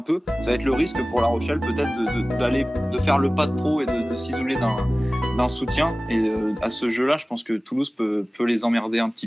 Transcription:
0.28 A1 E5, cowbell
0.38 A3 C#4 E4
0.49 A3 C#4 E4, cowbell
0.72 A3 C#4 E4 F#5, cowbell
0.94 E2 A3 C#4 E4 A5, cowbell
1.17 E2 B5, cowbell
1.29 A3 C#4 F#4
1.40 A3 C#4 E4
1.62 A3 C#4 E4 A5, cowbell
1.74 A3 C#4 E4
1.84 G5
2.06 B1 F#5, cowbell
2.19 B3 D#4 F#4
2.29 B3 D#4 F#4 D#5, cowbell
2.38 D#5
2.45 D#5
2.52 B3 D#4 F#4 D#5, cowbell
2.60 D#5
2.68 D#5
2.74 F#2 B3 D#4 F#4 D#5, cowbell
2.83 D#5
2.98 F#2, cowbell
3.08 B3 D#4 F#4
3.19 B3 D#4 F#4
3.42 B3 D#4 F#4, cowbell
3.54 B3 D#4 F#4
3.88 E2 E5, cowbell
3.99 B3 E4 G4
4.09 B3 E4 G4, cowbell
4.32 B3 E4 G4 F#5, cowbell
4.55 B1 B3 E4 G4 A5, cowbell
4.67 B5
4.78 B1, cowbell
4.88 B3 E4 G4
4.99 B3 E4 G4
5.13 C#6
5.22 B3 E4 G4 B5, cowbell
5.34 B3 E4 G4
5.68 A1 A5, cowbell
5.76 C#4 E4 A5
5.81 A4 A5
5.89 C#4 E4 A4 A5, cowbell
5.99 A5
6.06 A5
6.12 C#4 E4 A4 A5, cowbell
6.23 A5
6.29 A5
6.34 E2 C#4 E4 A4 A5, cowbell
6.44 A5
6.52 A5
6.57 E2 A5, cowbell
6.67 C#4 E4 A4 A5
6.74 A5
6.79 C#4 E4 A4 A5
6.89 A5
7.02 C#4 E4 A4, cowbell
7.14 C#4 E4 A4

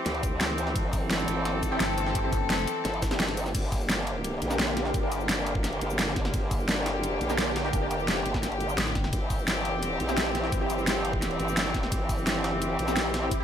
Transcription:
Already playing: E3 C4 G4
0.06 D2, snare, closed hi-hat, ride
0.15 ride
0.23 kick, closed hi-hat, ride, cabasa
0.41 snare, closed hi-hat, ride
0.49 snare
0.58 closed hi-hat, ride, cabasa
0.67 snare
0.76 G1 A4, kick, closed hi-hat, ride
0.93 kick, closed hi-hat, open hi-hat, cabasa
1.10 G1, snare, closed hi-hat, ride
1.19 cabasa
1.28 G1, closed hi-hat, ride, cabasa
1.45 snare, closed hi-hat, ride
1.63 kick, closed hi-hat, ride, cabasa
1.72 C4 E4 G4
1.80 G1, snare, closed hi-hat, ride
1.98 closed hi-hat, ride, cabasa
2.06 C4 E4 G4, snare
2.15 kick, closed hi-hat, ride
2.24 C4 E4 G4
2.33 kick, closed hi-hat, ride, cabasa
2.41 F#1
2.50 snare, closed hi-hat, ride
2.59 cabasa
2.67 closed hi-hat, ride, cabasa
2.85 G1, snare, closed hi-hat, ride
2.94 ride
3.02 kick, snare, closed hi-hat, ride, cabasa
3.11 C4 E4 G4, snare, ride, cabasa
3.20 snare, closed hi-hat, ride
3.29 snare, ride
3.37 closed hi-hat, open hi-hat, cabasa
3.46 snare, cabasa
3.55 G1 D3 A#3 G4, kick, closed hi-hat, crash, ride, cabasa
3.72 kick, closed hi-hat, open hi-hat, cabasa
3.81 cabasa
3.90 snare, closed hi-hat, ride, cabasa
4.07 closed hi-hat, ride
4.24 closed hi-hat, ride, cabasa
4.42 A#1, closed hi-hat, ride, cabasa
4.51 A#3 D4 G4, snare, cabasa
4.59 snare, closed hi-hat, ride, cabasa
4.77 snare, closed hi-hat, ride
4.85 A#3 D4 G4, snare
4.94 G1, kick, closed hi-hat, ride, cabasa
5.03 A#3 D4 G4
5.12 closed hi-hat, ride, cabasa
5.20 cabasa
5.29 snare, closed hi-hat, ride, cabasa
5.46 closed hi-hat, ride
5.55 F#1, kick
5.64 snare, closed hi-hat, ride, cabasa
5.73 ride
5.81 G1, closed hi-hat, ride, cabasa
5.90 cabasa
5.99 snare, closed hi-hat, ride, cabasa
6.08 snare
6.16 kick, snare, closed hi-hat, ride
6.25 snare
6.34 G1, kick, closed hi-hat, ride, cabasa
6.51 kick, closed hi-hat, open hi-hat, cabasa
6.60 cabasa
6.69 snare, closed hi-hat, ride, cabasa
6.86 snare, closed hi-hat, ride
6.95 F#1
7.04 closed hi-hat, ride, cabasa
7.21 A#1, closed hi-hat, ride, cabasa
7.30 A#3 D4 G4, snare, cabasa
7.38 snare, closed hi-hat, ride, cabasa
7.56 snare, closed hi-hat, ride
7.65 A#3 D4 G4, snare
7.73 F1, kick, closed hi-hat, ride, cabasa
7.82 A#3 D4 G4
7.91 closed hi-hat, ride, cabasa
7.99 cabasa
8.08 snare, closed hi-hat, ride, cabasa
8.26 G1, closed hi-hat, ride
8.34 kick, snare
8.43 snare, closed hi-hat, ride, cabasa
8.52 ride
8.60 closed hi-hat, ride, cabasa
8.69 cabasa
8.78 A1, snare, closed hi-hat, ride, cabasa
8.87 snare, cabasa
8.95 kick, snare, closed hi-hat, ride
9.04 snare
9.13 G1 E3 C4, kick, closed hi-hat, ride, cabasa
9.30 kick, closed hi-hat, open hi-hat, cabasa
9.39 cabasa
9.48 snare, closed hi-hat, ride, cabasa
9.65 closed hi-hat, ride
9.83 closed hi-hat, ride, cabasa
10.00 A#1, closed hi-hat, ride, cabasa
10.09 C4 E4 G4, snare, cabasa
10.17 snare, closed hi-hat, ride, cabasa
10.35 snare, closed hi-hat, ride
10.44 C4 E4 G4, snare
10.52 G1, kick, closed hi-hat, ride, cabasa
10.61 C4 E4 G4
10.70 closed hi-hat, ride, cabasa
10.79 cabasa
10.87 snare, closed hi-hat, ride, cabasa
11.05 closed hi-hat, ride
11.13 kick
11.22 snare, closed hi-hat, ride, cabasa
11.31 ride
11.40 G1, closed hi-hat, ride, cabasa
11.48 cabasa
11.57 snare, closed hi-hat, ride, cabasa
11.66 snare
11.74 kick, snare, closed hi-hat, ride
11.83 snare
11.92 G1, kick, closed hi-hat, ride, cabasa
12.09 kick, closed hi-hat, open hi-hat, cabasa
12.18 cabasa
12.27 snare, closed hi-hat, ride, cabasa
12.44 snare, closed hi-hat, ride
12.53 F#1
12.62 closed hi-hat, ride, cabasa
12.79 A#1, closed hi-hat, ride, cabasa
12.88 C4 E4 G4, snare, cabasa
12.96 snare, closed hi-hat, ride, cabasa
13.14 snare, closed hi-hat, ride
13.23 C4 E4 G4
13.31 kick, closed hi-hat, ride, cabasa
13.40 C4 E4 G4

